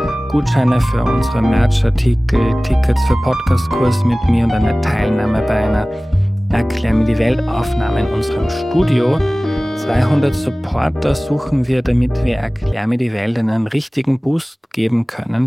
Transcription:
0.04 C2
0.08 D6
0.32 G5
0.42 A#1 A#5
0.67 D6
0.80 G#1 C6
1.05 A#3 C4 D#4 G4 D6
1.18 C2 A#5
1.41 A#3 C4 D#4 F4 G5
1.56 G1
1.96 A#1
2.33 G#1 A#3 C4 D#4 G4 C6
2.58 D#5
2.70 C2 G5
2.96 A#5
3.09 D#2 C6
3.33 D6, muted upright bass stroke
3.46 F2 C#6
3.59 D#2
3.71 C2 B3 D4 F4 G4 C6
3.84 G2 B5
4.10 G#5, muted upright bass stroke
4.23 F2 G5
4.36 D2
4.49 B1 F#5
4.61 D#2 B3 D4 F4 G4 F5
4.87 G#4
4.99 D2 B3 D4 F4 G4
5.03 B4
5.26 D5
5.36 C2 A#3 D4 D#4 G4
5.42 D#5
5.63 A#4
5.74 D#2
6.12 G2
6.50 D2 B3 D4 F4 G4
6.89 C2 D4
7.27 A#1 D#4
7.53 F4
7.66 C2
7.90 A#3 D4 D#4 G4
8.04 D2 G4
8.27 A#3 D4 D#4 G4
8.38 D#2 E4
8.43 F4
8.79 A#2 D#4
9.18 G2 G4
9.43 A#3 D4 D#4 G4
9.56 G#2
9.80 A#3 D#4 G4 D5
9.94 G2
10.32 F2
10.71 D#2
10.95 A#3 D4 D#4 G4
11.08 D2
11.47 C2
11.71 muted upright bass stroke
11.85 A#1
12.09 A#3 D4 D#4 G4
12.22 G#1
12.62 G1 A#3 D4 D#4 G4

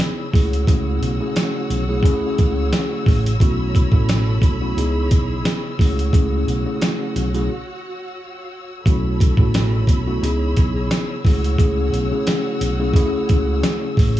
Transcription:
Already playing: C#3 B3 D#4 E4 G#4 C#5 B5 E6
0.00 snare, closed hi-hat
0.33 C#2 C#3 A3 C#4 E4 F#4 G#4 F#5, kick, open hi-hat
0.53 closed hi-hat
0.67 C#2 C#3 A3 C#4 E4 G#4, kick, closed hi-hat
1.02 B1, closed hi-hat
1.20 C#3 A3 C#4 E4 G#4
1.36 snare, closed hi-hat
1.70 B1, closed hi-hat
1.88 C#3 A3 C#4 E4 G#4
2.03 C#3 A3 C#4 E4 G#4, kick, closed hi-hat
2.38 C#2, kick, closed hi-hat
2.73 snare, closed hi-hat
3.06 A1, kick, open hi-hat
3.26 closed hi-hat
3.40 B1 B2 A3 C#4 E4 F#4 A4 B5, kick, closed hi-hat
3.75 kick, closed hi-hat
3.92 A1 B2 A3 C#4 E4 F#4, kick
4.09 snare, closed hi-hat
4.42 B1, kick, closed hi-hat
4.61 B2 A3 C#4 E4 F#4
4.76 C#2 C#3 B3 D#4 E4 G#4, closed hi-hat
5.11 B1, kick, closed hi-hat
5.45 snare, closed hi-hat
5.78 C#2 C#3 A3 C#4 E4 F#4 G#4 F#5, kick, open hi-hat
5.99 closed hi-hat
6.13 C#2 C#3 A3 C#4 E4 G#4, kick, closed hi-hat
6.47 B1, closed hi-hat
6.66 C#3 A3 C#4 E4 G#4
6.82 snare, closed hi-hat
7.15 B1, closed hi-hat
7.34 C#3 A3 C#4 E4 G#4, closed hi-hat
8.86 B1 B2 A3 C#4 E4 F#4 A4 C#5 B5 E6, kick, closed hi-hat
9.20 kick, closed hi-hat
9.37 A1 B2 A3 C#4 E4 F#4, kick
9.54 snare, closed hi-hat
9.87 B1, kick, closed hi-hat
10.06 B2 A3 C#4 E4 F#4
10.22 C#2 C#3 B3 D#4 E4 G#4, closed hi-hat
10.57 B1, kick, closed hi-hat
10.91 snare, closed hi-hat
11.24 C#2 C#3 A3 C#4 E4 F#4 G#4 F#5, kick, open hi-hat
11.44 closed hi-hat
11.58 C#2 C#3 A3 C#4 E4 G#4, kick, closed hi-hat
11.93 B1, closed hi-hat
12.11 C#3 A3 C#4 E4 G#4
12.27 snare, closed hi-hat
12.61 B1, closed hi-hat
12.79 C#3 A3 C#4 E4 G#4
12.94 C#3 A3 C#4 E4 G#4, kick, closed hi-hat
13.29 C#2, kick, closed hi-hat
13.63 snare, closed hi-hat
13.97 A1, kick, open hi-hat

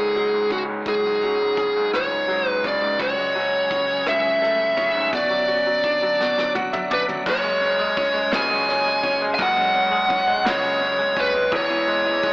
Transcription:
Already playing: C#2 C#3 F#3 C#4 G#4
0.00 G#2
0.15 F#3 G#3, closed hi-hat
0.34 G#2
0.50 C#3 C#4 F#4, kick, closed hi-hat
0.69 G#2
0.86 C#2 F#3 G#4, kick, closed hi-hat
1.06 G#2
1.21 F#3 C#4, closed hi-hat
1.41 G#2
1.57 C#3 G#4, kick, closed hi-hat
1.76 G#2
1.93 C#2 C#4 C#5, cross-stick, closed hi-hat
2.11 G#2
2.28 F#3 G#3, closed hi-hat
2.46 G#2 B4
2.64 C#3 D5, kick, closed hi-hat
2.81 G#2
2.99 C#2 C#3 F#3 C#4 C#5 G#5, kick, closed hi-hat
3.18 G#3
3.35 F#3 C#4, closed hi-hat
3.70 C#3 F#4, kick, closed hi-hat
3.88 G#4
4.06 C#2 C#4 E5, cross-stick, closed hi-hat
4.42 A3 A4, cross-stick, closed hi-hat
4.77 C#3 C#4, kick, closed hi-hat
4.95 G#2
5.13 B2 D3 F#3 B3 F#4 D5, kick, closed hi-hat
5.30 F#3
5.48 C#4 F#4, closed hi-hat
5.67 F#3
5.84 D4, kick, closed hi-hat
6.02 F#3
6.20 B2, snare
6.38 F#3, snare
6.55 F#3 F#4 F#5, high tom
6.73 F#3 E5, mid tom
6.90 C#4 D4 B4 D5, mid tom
7.08 F#3, floor tom
7.26 F#1 F#2 F#3 G#4 C#5, kick, crash
7.44 G#3 C#4
7.61 G#3 C#4, ride
7.79 G#3 G#4
7.97 C#4, kick, ride
8.14 G#3
8.32 C#2 C#3 F#3 G#4, snare, ride
8.36 G#5
8.50 G#3 C#4
8.67 G#3 C#4, snare, ride
8.84 G#3 G#4
9.03 C#4, kick, ride
9.21 G#3
9.35 F#1 F#3 G#5
9.39 F#2 G#4 F#5, kick, ride
9.56 G#3 C#4
9.74 G#3 C#4, ride
9.92 G#3 G#4
10.09 C#4, kick, ride
10.27 G#3
10.45 C#2 C#3 F#3 G#4 C#5, snare, ride
10.63 G#3 C#4
10.80 G#3 C#4, ride
10.99 G#3 G#4
11.16 C#4 B4, kick, ride
11.34 G#3
11.51 E1 E2 E3 G#4, kick, ride
11.56 C#5
11.70 E3 C#4
11.87 G#3 B3, ride
12.05 E3 G#4
12.23 G#3 C#4, kick, ride

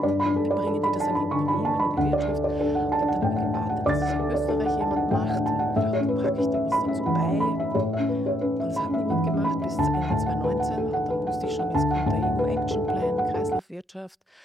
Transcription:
Already playing: B5
0.03 G2 D5
0.20 B5
0.25 D4
0.36 A4
0.51 D5
0.66 D4 A4
0.83 B5
1.00 A5
1.09 D4
1.15 B5
1.31 D3 C#6
1.48 B5
1.53 D4
1.65 A5
1.79 B5
1.97 D2 F#5
2.13 D5
2.18 D4
2.29 A4
2.44 D5
2.59 D4 A4
2.75 F#5
2.92 A5
3.01 D4
3.08 F#5
3.22 A2 G5
3.36 F#5
3.43 D4
3.54 A5
3.69 F#5
3.86 D2 D5 D6 A6
4.02 F#5
4.09 D4
4.19 A4
4.34 D5
4.48 D4 A4
4.66 F#5
4.81 A5
4.91 D4
4.96 F#5
5.11 A2 G5
5.29 F#5
5.34 D4
5.46 A5
5.59 F#5
5.76 A2 E5
5.93 C#5
5.99 C#4
6.08 B4
6.24 C#5
6.38 C#4 B4
6.54 E5
6.72 B5
6.84 C#4 E5
7.06 E3 F#5
7.22 E5
7.30 C#4
7.40 B5
7.60 E5
7.75 A2 C#5
7.93 E5
7.98 C#4
8.09 B4
8.26 C#5
8.41 C#4 B4
8.60 E5
8.76 B5
8.88 C#4
8.94 E5
9.10 E3 F#5
9.27 E5
9.33 C#4
9.44 B5
9.62 E5
9.78 D2 A5
9.93 F#5
10.10 A2 A5
10.26 F#5
10.44 B4
10.60 F#5
10.78 A4
10.93 F#5
11.10 B4
11.27 F#5
11.43 A4
11.59 F#5
11.74 D2 A5
11.91 F#5
12.06 A2 A5
12.22 F#5
12.39 B4
12.56 F#5
12.71 A4
12.88 F#5
13.02 B4
13.18 F#5
13.34 A4
13.52 F#5

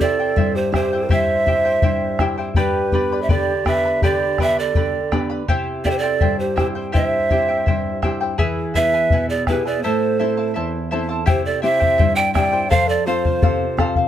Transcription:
Already playing: C3
0.00 C4 E4 G4 A4 C5 D5 E5 G5, bombo low
0.19 E4 C5 G5
0.36 G2 E4 C5 E5 G5, bombo low
0.55 G4 C5
0.72 C4 E4 G4 C5 E5 G5, bombo rim, bombo low
0.93 E4 C5 G5
1.09 G2 E4 G4 C5 E5 G5, bombo low
1.46 C4 E4 G4 C5 E5 G5, bombo low
1.65 E4 C5 G5
1.82 G2 E4 C5 E5 G5, bombo low
2.19 C4 E4 G4 C5 E5 G5, bombo rim, bombo low
2.38 E4 C5 G5
2.55 G2 G4 B4 D5 G5 B5, bombo low
2.92 B3 D4 G4 B4 D5 G5 B5, bombo low
3.12 B4 D5 B5
3.22 C5 E5
3.29 D3 G4 B4 D5 G5 B5, bombo low
3.65 B3 D4 G4 B4 D5 E5 G5 B5, bombo rim, bombo low
3.85 B4 D5 B5
4.02 D3 G4 B4 D5 G5 B5, bombo low
4.38 B3 D4 G4 B4 D5 E5 G5 B5, bombo rim, bombo low
4.57 A4 B4 D5 B5
4.75 D3 B4 D5 G5 B5, bombo low
5.12 B3 D4 G4 B4 D5 G5 B5, bombo rim, bombo low
5.30 B4 D5 B5
5.48 C3 E4 G4 C5 E5 G5, bombo low
5.84 C4 E4 G4 A4 C5 D5 E5 G5, bombo low
5.91 G4 C5
5.98 A4 D5
6.03 E4 C5 G5
6.21 G2 E4 C5 E5 G5, bombo low
6.39 G4 C5
6.56 C4 E4 G4 C5 E5 G5, bombo rim, bombo low
6.75 E4 C5 G5
6.92 G2 E4 G4 C5 E5 G5, bombo low
7.30 C4 E4 G4 C5 E5 G5, bombo low
7.48 E4 C5 G5
7.66 G2 E4 C5 E5 G5, bombo low
8.02 C4 E4 G4 C5 E5 G5, bombo rim, bombo low
8.21 E4 C5 G5
8.38 E3 E4 G#4 B4 E5 G#5, bombo low
8.74 B3 E4 G#4 B4 E5 G#5, bombo low
8.94 E4 B4 G#5
9.10 B2 E4 B4 E5 G#5, bombo low
9.29 G#4 D5
9.47 B3 E4 G4 G#4 B4 E5 G#5, bombo rim, bombo low
9.65 E4 G#4 B4 D5 G#5
9.83 A2 E4 A4 C5 E5 A5
10.19 C4 E4 A4 C5 E5 A5
10.37 E4 C5 A5
10.54 E2 E4 C5 E5 A5
10.91 C4 E4 A4 C5 E5 A5
11.09 E4 C5 A5
11.26 C3 E4 G4 C5 E5 G5, bombo low
11.45 A4 D5
11.62 C4 E4 G4 C5 E5 G5
11.79 E4 C5 G5, bombo low
11.98 G2 E4 C5 E5 G5, bombo low
12.16 D5 G5
12.34 C4 E4 G4 C5 D5 E5 G5, bombo rim, bombo low
12.52 E4 C5 G5
12.70 F2 A4 C5 F5, bombo low
12.87 A4 D5
13.06 C4 F4 A4 C5 F5
13.25 C5 F5, bombo low
13.42 C3 A4 C5 F5, bombo low
13.77 C4 F4 A4 C5 F5, bombo rim, bombo low
13.96 C5 F5, bombo low

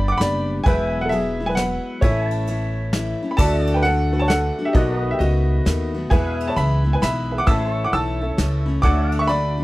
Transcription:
Already playing: G1 G3 B3 D4 G4 B4 D5 G5 B5
0.08 F#5 D6
0.18 F#1 G3 B3 B5, snare, ride
0.22 D4 G4 D5
0.64 E1 E2 B2 F#3 G#3 G#4 B4 E5 G#5, kick, ride
0.68 B3 E4 B4 G5
0.88 G#5
1.01 F#5
1.05 A4 E5
1.11 F#3 G#3 B3 E4 G#4, ride
1.40 F#3 G#3 B3 E4
1.46 B4 G#5
1.55 F#3 G#3 B3 B4 F#5, snare, ride
1.60 E4
2.01 A1 A2 E3 A3 C#4 E4 A4 C#5 E5 G#5, kick, ride
2.24 A5
2.31 ride
2.47 E3 A3 C#4 E4, ride
2.93 E3 A3 C#4 E4, snare, ride
3.23 A3 C#4 E4
3.31 B5
3.37 D2 D3 A3 D4 F#4 A4 D5 E5 F#5 A5, kick, crash
3.41 F#4
3.65 D5, ride
3.74 B4 G5
3.83 D3 A3 D4 A4 F#5, ride
3.87 F#4
4.13 A3 D4 F#4 A4 B4
4.19 C#5 A5
4.28 D3 A3 D4 A4 F#5, snare, ride
4.32 F#4
4.59 A3 D4 F#4
4.65 G4 E5
4.73 B1 B2 D#3 A3 B3 F#4 A4 B4 D5 D#5, kick, ride
4.78 F#4 F#5
4.97 B4 D#5
5.11 G4 E5
5.19 C#2 D#3 A3 B3 F#4 D#5, ride
5.23 F#4
5.65 D#2 D#3 A3 B3 F#4, snare, ride
5.94 A3 B3 F#4
6.10 E2 B2 E3 G#3 B3 G#4 B4 E5 F#5 G#5, kick, ride
6.14 E4
6.38 E5, ride
6.47 C#5 A5
6.56 C#2 E3 G#3 B3 E4 E5 B5, ride
6.84 E3 G#3 B3 E4
6.93 B4 G#5
7.01 B1 E3 G#3 B3 E4 E5 B5, snare, ride
7.32 G#4 B4 E5
7.38 F#5 D6
7.46 A1 A2 E3 A3 C#4 E4 G#4 A4 B4 C#5 E5 A5 E6, kick, ride
7.67 A4
7.73 C#5
7.84 F#5 D6
7.92 B1 E3 A3 C#4 E4 A5 E6, ride
8.21 A3 C#4 E4 A4 C#5 E5
8.38 C#2 E3 A3 C#4 E4, snare, ride
8.66 A3 C#4 E4
8.82 D2 D3 A3 D4 F#4 A4 C#5 D5 F#5 D6, kick, ride
8.86 F#4 E5
9.05 D5
9.12 F#5, ride
9.19 E5 C#6
9.27 D3 A3 D5 B5, ride
9.32 D4 F#4
9.58 D4 F#4

